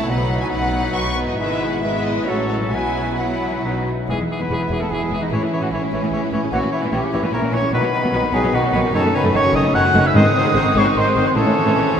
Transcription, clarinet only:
0.09 1.23 D#4 medium
1.40 1.80 E4 medium
1.84 2.27 E4 soft
2.29 2.75 F#4 soft
2.74 3.19 E4 soft
3.21 3.66 E4 soft
3.64 3.87 D#4 soft
4.09 4.23 G#4 medium
4.40 4.82 B4 medium
4.80 4.92 A4 medium
4.91 5.20 G#4 medium
5.21 5.30 D#4 medium
5.31 5.61 E4 medium
5.61 5.73 F#4 medium
5.71 6.32 E4 medium
6.53 6.71 F#4 medium
6.72 6.96 E4 medium
6.95 7.25 G4 medium
7.23 7.33 B4 medium
7.33 7.55 A#4 medium
7.53 7.73 C#5 medium
7.74 8.33 B4 medium
8.35 8.57 G#4 medium
8.55 8.97 F#4 medium
8.95 9.15 A4 medium
9.16 9.37 B4 medium
9.36 9.57 C#5 loud
9.55 9.74 D#5 loud
9.75 10.08 F#5 loud
10.06 10.18 E5 medium
10.16 10.77 D#5 loud
10.77 10.86 C#5 medium
10.97 11.26 C5 medium
11.26 11.31 C5 medium
11.37 11.99 A4 medium

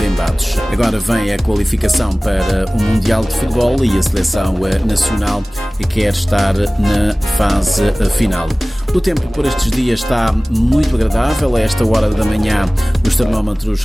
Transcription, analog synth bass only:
0.73 0.81 A#1 loud
1.39 2.20 C#2 loud
2.22 2.48 A#1 loud
2.67 3.20 F#2 loud
3.78 3.87 F#2 loud
3.88 4.31 D#2 medium
5.17 5.26 C#2 loud
5.83 6.65 F2 loud
6.67 6.93 C#2 loud
7.12 7.64 A#1 loud
7.95 8.04 F#1 loud
9.61 9.70 A#1 loud
10.28 11.09 C#2 loud
11.11 11.37 A#1 loud
11.56 12.09 F#2 loud
12.67 12.76 F#2 loud
12.77 13.20 D#2 medium

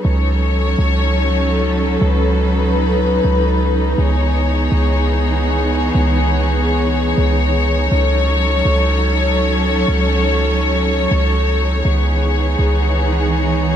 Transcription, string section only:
0.04 3.94 F#3 medium
0.04 3.94 C#4 medium
0.04 11.81 D#4 medium
0.04 3.94 A4 medium
0.04 1.99 C#5 medium
2.02 3.96 B4 medium
3.98 7.88 E3 medium
3.98 7.88 B3 medium
3.98 7.88 G#4 medium
3.98 13.76 C#5 medium
7.92 11.81 F#3 medium
7.92 11.81 C#4 medium
7.92 11.81 A4 medium
11.85 13.76 E3 medium
11.85 13.76 B3 medium
11.85 13.76 D#4 medium
11.85 13.76 G#4 medium

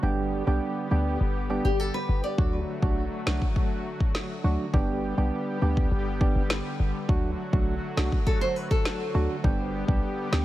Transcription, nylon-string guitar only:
1.65 1.80 G4 medium
1.80 1.94 A4 medium
1.94 2.22 B4 medium
2.24 2.52 D5 medium
8.27 8.41 A4 medium
8.41 8.56 C5 medium
8.56 8.70 B4 medium
8.71 9.41 A4 medium

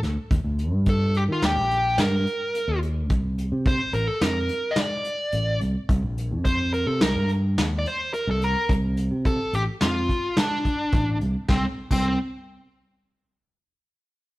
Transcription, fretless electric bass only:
0.03 0.16 D2 medium
0.31 0.44 D#2 medium
0.44 0.72 D2 medium
0.72 1.26 G2 medium
1.28 1.41 D#3 medium
1.42 1.56 D#2 medium
1.56 1.96 A#1 medium
1.98 2.25 G2 medium
2.68 3.10 D#2 medium
3.10 3.50 C2 medium
3.52 3.79 C3 medium
3.93 4.07 A1 medium
4.21 4.48 F2 medium
5.33 5.60 A1 medium
5.61 5.74 C2 medium
5.89 6.02 C2 medium
6.02 6.33 A#1 medium
6.31 6.84 F2 medium
6.87 7.00 C3 medium
7.01 7.14 C2 medium
7.15 7.55 G2 medium
7.58 7.84 D#2 medium
8.27 8.54 C2 medium
8.69 9.09 C2 medium
9.11 9.37 C3 medium
9.53 9.66 A1 medium
9.81 10.08 F2 medium
10.93 11.19 A1 medium
11.22 11.34 C2 medium
11.49 11.64 C2 medium
11.90 12.16 C2 medium

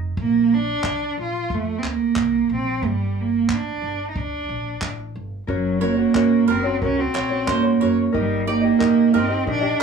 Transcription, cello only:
0.20 0.55 A#3 medium
0.53 1.18 D4 loud
1.21 1.56 F4 medium
1.54 1.80 A3 medium
1.78 1.89 C4 medium
1.88 2.52 A#3 medium
2.54 2.88 C4 medium
2.87 3.22 G3 medium
3.21 3.54 A#3 medium
3.53 4.10 D4 medium
4.10 4.19 D#4 medium
4.18 4.83 D4 medium
5.50 5.84 F#3 medium
5.82 6.52 A#3 medium
6.51 6.83 C4 medium
6.83 7.02 C#4 medium
7.00 7.52 C4 medium
7.51 8.00 A#3 medium
8.18 8.47 G3 medium
8.50 9.19 A#3 loud
9.17 9.49 C4 medium
9.50 9.82 D4 loud

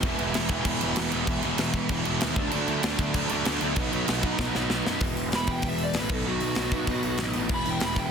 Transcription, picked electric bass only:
0.03 0.14 E1 medium
0.22 0.32 E1 medium
0.37 0.47 E1 medium
0.50 0.61 E1 medium
0.65 0.76 E1 medium
0.83 0.93 E1 medium
0.98 1.08 E1 medium
1.13 1.23 E1 medium
1.27 1.38 E1 medium
1.43 1.54 E1 medium
1.59 1.80 E1 loud
1.90 2.00 E1 medium
2.07 2.17 E1 medium
2.23 2.33 D#2 medium
2.37 2.48 D2 loud
2.52 2.63 D2 loud
2.68 2.79 D2 medium
2.84 2.94 D2 loud
2.99 3.10 D2 medium
3.14 3.25 D2 loud
3.32 3.42 D2 medium
3.47 3.57 D2 medium
3.62 3.73 D2 medium
3.76 3.87 B1 medium
3.93 4.04 B1 medium
4.09 4.30 B1 medium
4.40 4.50 B1 medium
4.56 4.66 B1 medium
4.71 4.81 B1 loud
4.87 4.97 F#2 medium
5.01 5.17 E1 medium
5.18 5.33 E1 medium
5.34 5.47 E1 medium
5.47 5.63 E1 medium
5.63 5.93 E1 medium
5.95 6.09 A1 medium
6.10 6.25 B1 medium
6.26 6.41 B1 loud
6.43 6.56 B1 medium
6.57 6.72 B1 loud
6.72 6.87 B1 medium
6.87 7.03 B2 medium
7.04 7.19 B1 medium
7.21 7.35 A1 medium
7.37 7.49 A1 medium
7.50 7.65 E1 medium
7.67 7.81 E1 medium
7.83 7.96 E1 medium
7.97 8.11 E1 medium

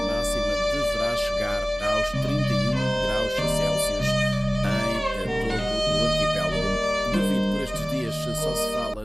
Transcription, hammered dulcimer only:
0.00 0.30 G3 medium
2.75 3.36 G3 medium
2.75 3.07 C4 medium
2.75 3.07 D#4 medium
3.37 4.62 G3 medium
3.37 3.69 C4 medium
3.37 3.70 D#4 medium
4.63 5.26 G3 medium
4.63 4.95 C4 medium
4.63 4.95 D#4 medium
5.27 5.93 G3 medium
5.27 5.58 C4 medium
5.27 5.58 F#4 medium
6.51 7.13 G3 medium
6.51 6.82 A#3 medium
6.51 6.82 D#4 medium
7.14 8.37 G3 medium
7.14 7.45 A#3 medium
7.14 7.45 D#4 medium
8.37 8.94 G3 medium
8.37 8.68 A#3 medium
8.37 8.68 D#4 medium

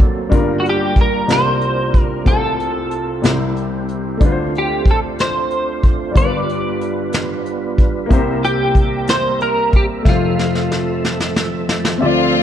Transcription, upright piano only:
0.00 0.28 D2 medium
0.00 0.28 D3 medium
0.00 0.31 A#3 medium
0.00 0.29 D4 medium
0.00 0.32 F#4 medium
0.00 0.32 C5 medium
0.29 1.25 G1 medium
0.29 1.25 G2 medium
0.29 1.28 G3 medium
0.29 1.26 D4 medium
0.29 1.27 F4 medium
0.29 1.30 A#4 medium
1.26 2.22 C2 soft
1.26 2.22 C3 soft
1.26 2.25 A#3 soft
1.26 2.26 D4 soft
1.26 2.25 F4 soft
1.26 2.26 C5 medium
2.24 3.20 C2 medium
2.24 3.19 C3 medium
2.24 3.22 A3 medium
2.24 3.22 C4 soft
2.24 3.24 F4 soft
2.28 3.25 C5 medium
3.22 4.17 C2 medium
3.22 4.17 C3 medium
3.22 4.20 G3 medium
3.22 4.21 C4 soft
3.22 4.21 E4 medium
3.26 4.22 C5 medium
4.17 6.10 A3 medium
4.17 6.11 D4 medium
4.22 6.12 D2 medium
4.22 6.12 D3 medium
4.22 6.13 F4 medium
4.22 4.30 B4 medium
4.32 6.17 C5 medium
6.11 8.06 G1 medium
6.11 8.06 G2 soft
6.11 8.05 G3 medium
6.11 8.06 D4 medium
6.17 8.07 F4 soft
6.17 6.24 A#4 soft
6.25 8.12 B4 medium
8.06 9.99 A#3 medium
8.06 10.01 E4 medium
8.10 10.01 C2 medium
8.10 10.01 C3 medium
8.10 10.02 G4 medium
8.10 10.03 C5 medium
10.03 11.97 F1 medium
10.03 11.95 A3 medium
10.03 11.96 E5 medium
10.07 11.97 F2 medium
10.07 11.98 F4 medium
10.07 11.99 C5 medium
11.98 12.42 D2 medium
11.98 12.42 C4 medium
11.98 12.42 E5 medium
12.02 12.42 D3 medium
12.02 12.42 F4 medium
12.02 12.42 D5 medium

